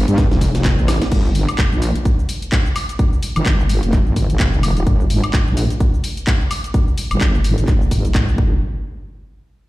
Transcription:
0.08 G2, closed hi-hat, shaker
0.18 kick, snare, closed hi-hat, shaker
0.31 F1, snare, shaker
0.41 kick, open hi-hat, shaker
0.55 snare, closed hi-hat, shaker
0.65 kick, snare, clap, closed hi-hat, shaker
0.78 A1, shaker
0.88 snare, open hi-hat, high woodblock, shaker
1.02 snare, closed hi-hat, shaker
1.12 G1, kick, closed hi-hat, crash, shaker
1.25 shaker
1.35 open hi-hat, shaker
1.49 closed hi-hat, high woodblock, shaker
1.58 kick, clap, closed hi-hat, shaker
1.72 A#1, shaker
1.82 open hi-hat, shaker
1.96 closed hi-hat, shaker
2.05 kick, closed hi-hat, shaker
2.19 shaker
2.29 open hi-hat, shaker
2.42 closed hi-hat, shaker
2.52 kick, clap, closed hi-hat, shaker
2.66 shaker
2.76 open hi-hat, high woodblock, shaker
2.89 closed hi-hat, shaker
2.99 kick, closed hi-hat, shaker
3.13 shaker
3.23 open hi-hat, shaker
3.36 G1, closed hi-hat, high woodblock, shaker
3.46 G1, kick, clap, closed hi-hat, shaker
3.60 shaker
3.69 open hi-hat, shaker
3.83 F1, closed hi-hat, shaker
3.93 kick, clap, closed hi-hat, shaker
4.06 G1, shaker
4.16 kick, open hi-hat, shaker
4.30 closed hi-hat, shaker
4.40 F1, kick, clap, closed hi-hat, shaker
4.53 shaker
4.63 open hi-hat, high woodblock, shaker
4.77 closed hi-hat, shaker
4.87 G1, kick, closed hi-hat, shaker
5.00 shaker
5.10 open hi-hat, shaker
5.24 closed hi-hat, high woodblock, shaker
5.33 kick, clap, closed hi-hat, shaker
5.47 A#1, shaker
5.57 open hi-hat, shaker
5.70 closed hi-hat, shaker
5.80 kick, closed hi-hat, shaker
5.94 shaker
6.04 open hi-hat, shaker
6.17 closed hi-hat, shaker
6.27 kick, clap, closed hi-hat, shaker
6.41 shaker
6.51 open hi-hat, high woodblock, shaker
6.64 closed hi-hat, shaker
6.74 kick, closed hi-hat, shaker
6.88 shaker
6.98 open hi-hat, shaker
7.11 G1, closed hi-hat, high woodblock, shaker
7.21 G1, kick, clap, closed hi-hat, shaker
7.35 shaker
7.44 open hi-hat, shaker
7.58 G1, closed hi-hat, shaker
7.68 G1, kick, clap, closed hi-hat, shaker
7.82 shaker
7.91 G1, kick, open hi-hat, shaker
8.05 closed hi-hat, shaker
8.15 kick, clap, closed hi-hat, shaker
8.28 G1, shaker
8.38 G1, kick

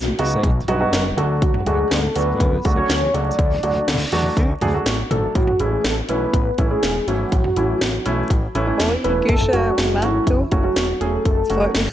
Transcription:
Already playing: B1 F#4
0.19 C#2 F#3 B3 D#4 F#4, closed hi-hat
0.43 B1, kick, closed hi-hat
0.68 B1 F#3 B3 D#4 F#4, closed hi-hat
0.81 F#3 B3 D#4 F#4
0.93 F#1, snare, closed hi-hat
1.17 D2 F#3 A3 D4 F#4 A4, closed hi-hat
1.42 F#4, kick, closed hi-hat
1.54 mid tom
1.66 D2 F#3 A3 D4 F#4 G#4, closed hi-hat
1.91 D2 A4, snare, closed hi-hat
2.16 D2 F#3 A3 D4 F#4 B4, closed hi-hat
2.40 D2, kick, closed hi-hat
2.65 D2 F#3 A3 D4 F#4, kick, closed hi-hat
2.77 F#3 A3 D4 F#4 C#5
2.89 D2, snare, closed hi-hat
3.14 C#2 F#3 A3 D4 F#4 D5, closed hi-hat
3.39 D2, kick, closed hi-hat
3.63 D2 F#3 A3 D4 F#4, closed hi-hat
3.88 D2, snare, closed hi-hat
4.12 E2 F#3 A3 D4 F#4, closed hi-hat
4.37 D2, kick, closed hi-hat
4.61 D2 F#3 A3 D4 G#4, closed hi-hat, mid tom
4.74 F#3 A3 D4 F#4
4.86 A1, snare, closed hi-hat
5.11 G#1 F#3 A3 D4 A4, closed hi-hat, mid tom
5.35 A1 F#4, kick, closed hi-hat
5.47 mid tom
5.60 A1 E3 A3 C#4 E4 G#4, closed hi-hat
5.84 A1 A4, snare, closed hi-hat
6.09 B1 E3 A3 C#4 E4 B4, closed hi-hat
6.34 A1, kick, closed hi-hat
6.58 A1 E3 A3 C#4 E4, kick, closed hi-hat
6.71 E3 A3 C#4 E4 G#4
6.83 E1, snare, closed hi-hat
7.07 G#1 E3 A3 C#4 E4 F#4, closed hi-hat
7.32 A1, kick, closed hi-hat
7.44 mid tom
7.56 A1 E3 A3 C#4 E4, closed hi-hat
7.81 A1, snare, closed hi-hat
8.06 B1 E3 A3 C#4 E4, closed hi-hat
8.30 A1, kick, closed hi-hat
8.55 A1 E3 A3 C#4 E4, closed hi-hat
8.67 E3 A3 C#4 E4
8.80 E1, snare, closed hi-hat
9.04 E1 E3 A3 C#4 E4 B4, closed hi-hat
9.29 F#1 A4, kick, closed hi-hat
9.41 mid tom
9.53 F#1 F#3 A3 C#4 F#4, closed hi-hat
9.78 F#1, snare, closed hi-hat
10.02 G#1 F#3 A3 C#4 E4 F#4, closed hi-hat
10.27 F#1, kick, closed hi-hat
10.51 F#1 F#3 A3 C#4 F#4, kick, closed hi-hat
10.64 F#3 A3 C#4 F#4
10.76 E1, snare, closed hi-hat
11.01 E1 F#3 A3 C#4 G#4 A4, closed hi-hat
11.25 F#1 A4, kick, closed hi-hat
11.50 F#1 F#3 A3 C#4 F#4, closed hi-hat
11.75 F#1, snare, closed hi-hat

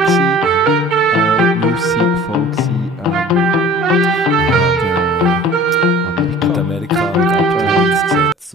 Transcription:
Already playing: G4
0.08 F3
0.42 A4, muted clean electric guitar stroke
0.65 D3 A#4
0.89 A4
1.15 E3
1.37 F3 G4
1.63 E3 A#4
2.00 F3
2.35 D3
2.58 C3
3.06 E3
3.11 F4
3.30 F3
3.35 G4
3.54 E3
3.81 G4
3.90 F3
4.26 D3 A4
4.49 C3 A#4
4.77 A4
4.97 muted clean electric guitar stroke
5.21 F3 G4
5.45 E3
5.51 A#4
5.83 F3
6.18 D3
6.42 D3
6.91 E3 F4
7.15 F3 G4
7.39 E3
7.65 G4
7.76 F3
8.11 D3 A4

